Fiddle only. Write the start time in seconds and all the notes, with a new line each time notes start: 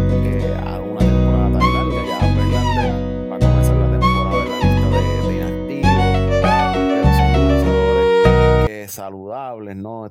1.60 C#6
1.91 C#6
2.05 B5
2.21 G#5
2.36 B5
2.51 B5
4.02 C#6
4.33 C#6
4.48 B5
4.62 G#5
4.77 B5
4.92 B5
5.83 A5
5.98 F#5
6.14 E5
6.29 D5
6.44 A5
6.59 F#5
6.74 E5
6.90 D5
7.04 A5
7.19 F#5
7.34 E5
7.50 D5
7.64 A#4